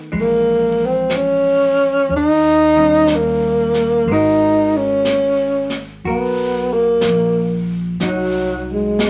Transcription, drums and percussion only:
0.11 brush sweep
1.10 brush sweep, snare, hi-hat pedal
2.09 brush sweep
3.07 brush sweep, snare, hi-hat pedal
3.73 snare
4.06 brush sweep
5.05 brush sweep, snare, hi-hat pedal
5.70 snare
6.03 brush sweep
7.01 brush sweep, snare, hi-hat pedal
8.00 brush sweep, snare
8.99 brush sweep, snare, hi-hat pedal

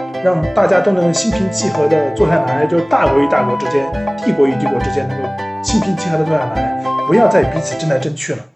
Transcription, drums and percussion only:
0.42 bombo low
0.57 bombo rim
1.16 bombo rim
1.31 bombo low
1.75 bombo rim
2.19 bombo low
2.33 bombo rim
2.91 bombo rim
3.05 bombo rim, bombo low
3.20 bombo rim
3.49 bombo rim
3.63 bombo rim
3.92 bombo low
4.07 bombo rim
4.22 bombo rim
4.51 bombo rim
4.66 bombo rim
4.80 bombo low
5.24 bombo rim
5.68 bombo low
5.82 bombo rim
6.41 bombo rim
6.55 bombo low
6.99 bombo rim
7.42 bombo low
7.56 bombo rim

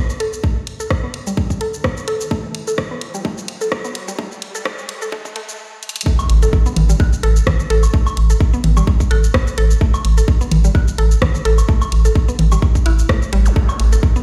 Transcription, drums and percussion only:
0.10 shaker
0.20 closed hi-hat
0.33 shaker
0.44 kick
0.67 closed hi-hat
0.80 shaker
0.90 kick, cross-stick
1.14 closed hi-hat
1.27 shaker
1.37 kick
1.50 kick, shaker
1.61 closed hi-hat
1.74 shaker
1.84 kick, cross-stick
1.97 shaker
2.08 closed hi-hat
2.21 shaker
2.31 kick
2.55 closed hi-hat
2.67 shaker
2.78 kick, cross-stick
3.01 closed hi-hat
3.14 shaker
3.25 kick
3.38 shaker
3.48 closed hi-hat
3.61 shaker
3.72 kick, cross-stick
3.85 shaker
3.95 closed hi-hat
4.08 shaker
4.19 kick
4.32 shaker
4.42 closed hi-hat
4.55 shaker
4.65 kick, cross-stick
4.78 shaker
4.89 closed hi-hat
5.02 shaker
5.12 kick
5.25 kick, shaker
5.36 closed hi-hat
5.49 shaker
5.83 closed hi-hat
5.89 closed hi-hat
5.96 closed hi-hat
6.01 closed hi-hat
6.06 kick
6.19 low woodblock, shaker
6.30 closed hi-hat
6.43 closed hi-hat, shaker
6.53 kick
6.66 shaker
6.76 closed hi-hat, mid tom
6.89 shaker
7.00 kick, high woodblock
7.13 shaker
7.23 closed hi-hat
7.36 shaker
7.47 kick, cross-stick, mid tom
7.60 shaker
7.70 closed hi-hat
7.83 low woodblock, shaker
7.94 kick
8.07 low woodblock, shaker
8.17 closed hi-hat
8.30 closed hi-hat, shaker
8.40 kick
8.54 shaker
8.64 closed hi-hat, mid tom
8.77 low woodblock, shaker
8.87 kick
9.00 kick, shaker
9.11 closed hi-hat, high woodblock
9.24 shaker
9.34 kick, cross-stick
9.47 shaker
9.58 closed hi-hat
9.71 shaker
9.81 kick
9.94 low woodblock, shaker
10.05 closed hi-hat
10.18 closed hi-hat, shaker
10.28 kick
10.41 shaker
10.51 closed hi-hat, mid tom
10.64 shaker
10.75 kick, high woodblock
10.88 shaker
10.98 closed hi-hat
11.11 shaker
11.22 kick, cross-stick, mid tom
11.35 shaker
11.45 closed hi-hat
11.58 low woodblock, shaker
11.69 kick
11.82 low woodblock, shaker
11.92 closed hi-hat
12.05 closed hi-hat, shaker
12.15 kick
12.28 shaker
12.39 closed hi-hat, mid tom
12.52 low woodblock, shaker
12.62 kick
12.75 kick, shaker
12.86 closed hi-hat, high woodblock
12.99 shaker
13.09 kick, cross-stick
13.22 shaker
13.33 closed hi-hat
13.46 closed hi-hat, shaker
13.56 kick
13.69 low woodblock, shaker
13.80 closed hi-hat
13.92 closed hi-hat, shaker
14.03 kick
14.16 shaker

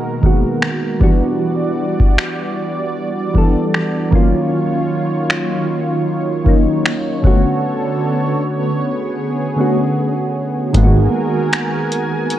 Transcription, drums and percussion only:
0.23 kick
0.62 finger snap
1.01 kick
2.00 kick
2.18 finger snap
3.35 kick
3.74 finger snap
4.12 kick
5.30 finger snap
6.46 kick
6.86 finger snap
7.24 kick
10.74 kick, closed hi-hat
11.53 finger snap, closed hi-hat
11.92 closed hi-hat
12.30 closed hi-hat

